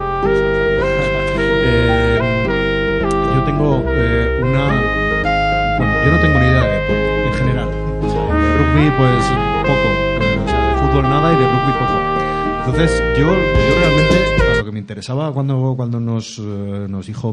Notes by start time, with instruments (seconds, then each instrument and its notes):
Already playing: sub bass F1, steel-string acoustic guitar G#3 C4 D#4 G#4, trumpet G4
0.23 sub bass G1, steel-string acoustic guitar G3 C4 E4 G4, nylon-string guitar G4, trumpet A#4
0.66 sub bass G1, nylon-string guitar A#4
0.77 sub bass G1, steel-string acoustic guitar G3 C4 E4 G4, nylon-string guitar C5
0.83 trumpet C5
1.06 nylon-string guitar C5
1.33 steel-string acoustic guitar G3 C4 E4 G4
1.38 trumpet A#4
1.49 nylon-string guitar A#4
1.59 sub bass C2, steel-string acoustic guitar C4 E4 G4
1.77 nylon-string guitar C5
1.89 nylon-string guitar G5
2.17 sub bass F1, trumpet C5, nylon-string guitar E5
2.44 sub bass G1, steel-string acoustic guitar G3 C4 E4 G4, nylon-string guitar G4
2.49 trumpet A#4
2.87 sub bass G1, nylon-string guitar A#4
2.99 sub bass G1, steel-string acoustic guitar G3 C4 E4 G4, nylon-string guitar C5
3.04 trumpet G4
3.28 nylon-string guitar C5
3.55 steel-string acoustic guitar G3 C4 E4 G4
3.71 nylon-string guitar A#4
3.82 sub bass C2, steel-string acoustic guitar C4 E4 G4
3.86 trumpet A#4
3.99 nylon-string guitar C5
4.11 nylon-string guitar G4
4.40 sub bass G1, trumpet C5
4.65 sub bass G#1, steel-string acoustic guitar G#2 D#3 G#3 C4 D#4 G#4, nylon-string guitar G#4
4.70 trumpet D#5
4.93 steel-string acoustic guitar G#3 C4 D#4 G#4
5.10 sub bass G#1, nylon-string guitar A#4
5.22 sub bass G#1, steel-string acoustic guitar G#3 C4 D#4 G#4, nylon-string guitar C5, trumpet F5
5.52 nylon-string guitar C5
5.77 steel-string acoustic guitar G#2 D#3 G#3 C4 D#4 G#4, trumpet D#5
5.94 nylon-string guitar A#4
6.05 sub bass D#2, steel-string acoustic guitar G#3 C4 D#4 G#4
6.21 nylon-string guitar C5
6.34 nylon-string guitar F5
6.62 sub bass G1, trumpet C5, nylon-string guitar D#5
6.89 sub bass G#1, steel-string acoustic guitar G#2 D#3 G#3 C4 D#4 G#4, nylon-string guitar G#4
7.17 steel-string acoustic guitar G#3 C4 D#4 G#4
7.32 sub bass G#1, nylon-string guitar A#4
7.44 sub bass G#1, steel-string acoustic guitar G#3 C4 D#4, nylon-string guitar C5
7.48 steel-string acoustic guitar G#4
7.72 nylon-string guitar C5
8.01 steel-string acoustic guitar G#2 D#3 G#3 C4 D#4 G#4
8.16 nylon-string guitar A#4
8.27 sub bass D#2, steel-string acoustic guitar G#3 C4 D#4 G#4, trumpet D#4
8.43 nylon-string guitar C5
8.55 nylon-string guitar G#4
8.83 sub bass F1, trumpet G4
9.10 sub bass G1, steel-string acoustic guitar G3 C4 E4 G4, nylon-string guitar G4
9.37 trumpet G#4
9.54 sub bass G1, nylon-string guitar A#4
9.64 sub bass G1, steel-string acoustic guitar G3 C4, trumpet C5, nylon-string guitar C5
9.69 steel-string acoustic guitar G4
9.94 nylon-string guitar C5
10.21 steel-string acoustic guitar G3 C4 E4 G4, trumpet C5
10.36 nylon-string guitar A#4
10.47 sub bass C2, steel-string acoustic guitar G4, trumpet G#4
10.51 steel-string acoustic guitar C4 E4
10.64 nylon-string guitar C5
10.74 trumpet G4, nylon-string guitar G5
11.04 sub bass F1, steel-string acoustic guitar E4 G4, trumpet G4, nylon-string guitar E5
11.08 steel-string acoustic guitar C4
11.32 sub bass D#1, steel-string acoustic guitar D#3 A#3 D#4 G4, nylon-string guitar G4
11.60 steel-string acoustic guitar A#3 D#4 G4
11.75 sub bass D#1, nylon-string guitar A#4
11.88 sub bass D#1, steel-string acoustic guitar D#3 A#3 D#4 G4, nylon-string guitar C5
12.16 nylon-string guitar C5
12.45 steel-string acoustic guitar D#3 A#3 D#4 G4
12.59 nylon-string guitar A#4
12.71 sub bass A#1, steel-string acoustic guitar A#3 D#4 G4, trumpet A#4
12.86 nylon-string guitar C5
12.99 nylon-string guitar G4
13.26 sub bass G1, steel-string acoustic guitar A#3 D#4 G4, trumpet C5
13.54 sub bass G#1, steel-string acoustic guitar G#3 C4 D#4 G4, nylon-string guitar G#4, kick, crash
13.70 tambourine, shaker
13.81 steel-string acoustic guitar C4 D#4 G4, tambourine, shaker
13.97 sub bass G#1, nylon-string guitar A#4, tambourine, shaker
14.10 sub bass G#1, nylon-string guitar C5, snare, tambourine, shaker
14.26 shaker
14.37 trumpet A#4, nylon-string guitar C5, kick, tambourine, shaker
14.54 tambourine, shaker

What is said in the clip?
Pesados aquí, no sé. Eh, yo tengo eh, una... Bueno, yo no tengo ni idea de deporte, en general. O sea, y de rugby, pues poco. Pues, o sea, de fútbol nada y de rugby poco. Entonces, yo, yo realmente, a lo que me interesaba cuando, cuando nos, eh, nos dijo